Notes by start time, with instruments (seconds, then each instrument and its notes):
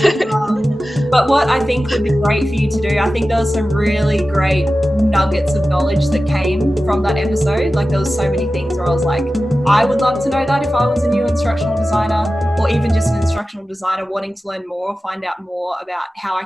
0.00 sub bass D2, synth arpeggio sound D3, soft synth lead A4
0.15 synth arpeggio sound C#4, closed hi-hat
0.32 synth arpeggio sound D3, closed hi-hat
0.48 synth arpeggio sound A3, closed hi-hat, high conga
0.64 synth arpeggio sound D3, soft synth lead B4, closed hi-hat
0.80 synth arpeggio sound F#4, closed hi-hat
0.96 synth arpeggio sound D3, closed hi-hat
1.12 synth arpeggio sound D3, closed hi-hat
1.28 synth arpeggio sound C#4, soft synth lead A4, closed hi-hat
1.44 synth arpeggio sound D3, closed hi-hat
1.61 synth arpeggio sound A3, closed hi-hat, high conga
1.77 synth arpeggio sound D3, closed hi-hat
1.86 soft synth lead A4
1.93 synth arpeggio sound F#4, soft synth lead G#4, closed hi-hat
2.09 synth arpeggio sound D3, closed hi-hat
2.25 synth arpeggio sound D3, closed hi-hat
2.41 synth arpeggio sound C#4, closed hi-hat
2.57 synth arpeggio sound D3, soft synth lead A4, closed hi-hat
2.73 synth arpeggio sound A3, closed hi-hat, high conga
2.90 synth arpeggio sound D3, closed hi-hat
3.06 synth arpeggio sound F#4, closed hi-hat
3.22 synth arpeggio sound D3, closed hi-hat
3.38 synth arpeggio sound D3, closed hi-hat
3.54 synth arpeggio sound C#4, closed hi-hat
3.70 synth arpeggio sound D3, closed hi-hat
3.86 synth arpeggio sound A3, soft synth lead D5, closed hi-hat, high conga
4.02 synth arpeggio sound D3, closed hi-hat
4.19 synth arpeggio sound F#4, closed hi-hat
4.35 synth arpeggio sound D3, closed hi-hat
4.51 synth arpeggio sound D3, soft synth lead C#5, closed hi-hat
4.67 synth arpeggio sound C#4, closed hi-hat
4.83 synth arpeggio sound D3, closed hi-hat
4.99 synth arpeggio sound A3, closed hi-hat, high conga
5.15 synth arpeggio sound D3, soft synth lead D5, closed hi-hat
5.31 synth arpeggio sound F#4, closed hi-hat
5.48 synth arpeggio sound D3, closed hi-hat
5.64 synth arpeggio sound D3, closed hi-hat
5.80 synth arpeggio sound C#4, closed hi-hat
5.96 synth arpeggio sound D3, closed hi-hat
6.12 synth arpeggio sound A3, closed hi-hat, high conga
6.28 synth arpeggio sound D3, closed hi-hat
6.44 synth arpeggio sound F#4, soft synth lead F#4, closed hi-hat
6.60 synth arpeggio sound D3, closed hi-hat
6.77 synth arpeggio sound D3, closed hi-hat
6.93 synth arpeggio sound C#4, closed hi-hat
7.09 synth arpeggio sound D3, soft synth lead A4, closed hi-hat
7.25 synth arpeggio sound A3, closed hi-hat, high conga
7.41 synth arpeggio sound D3, closed hi-hat
7.57 synth arpeggio sound F#4, closed hi-hat
7.73 synth arpeggio sound D3, soft synth lead B4, closed hi-hat
7.90 synth arpeggio sound D3, closed hi-hat
8.06 synth arpeggio sound C#4, closed hi-hat
8.22 synth arpeggio sound D3, closed hi-hat
8.38 synth arpeggio sound A3, closed hi-hat, high conga
8.54 synth arpeggio sound D3, closed hi-hat
8.70 synth arpeggio sound F#4, closed hi-hat
8.86 synth arpeggio sound D3, closed hi-hat
9.02 synth arpeggio sound D3, closed hi-hat
9.19 synth arpeggio sound C#4, closed hi-hat
9.35 synth arpeggio sound A3, closed hi-hat
9.51 synth arpeggio sound D3, closed hi-hat, high conga
9.67 synth arpeggio sound D3, soft synth lead C#5, closed hi-hat
9.83 synth arpeggio sound G#3, closed hi-hat
9.99 synth arpeggio sound C#4, closed hi-hat
10.15 synth arpeggio sound G#3, closed hi-hat
10.32 sub bass E2, synth arpeggio sound E2, soft synth lead D5, closed hi-hat
10.48 synth arpeggio sound D3, closed hi-hat
10.64 synth arpeggio sound E2, closed hi-hat
10.80 synth arpeggio sound B2, closed hi-hat, high conga
10.96 synth arpeggio sound E2, closed hi-hat
11.12 synth arpeggio sound G#3, closed hi-hat
11.28 synth arpeggio sound E2, closed hi-hat
11.44 synth arpeggio sound E2, closed hi-hat
11.60 synth arpeggio sound D3, soft synth lead E5, closed hi-hat
11.77 synth arpeggio sound E2, closed hi-hat
11.93 synth arpeggio sound B2, closed hi-hat, high conga
12.09 synth arpeggio sound E2, closed hi-hat
12.25 synth arpeggio sound G#3, soft synth lead G#5, closed hi-hat
12.41 synth arpeggio sound E2, closed hi-hat
12.57 synth arpeggio sound E2, closed hi-hat
12.73 synth arpeggio sound D3, closed hi-hat
12.90 synth arpeggio sound E2, soft synth lead E5, closed hi-hat
13.06 synth arpeggio sound B2, closed hi-hat, high conga
13.22 synth arpeggio sound E2, closed hi-hat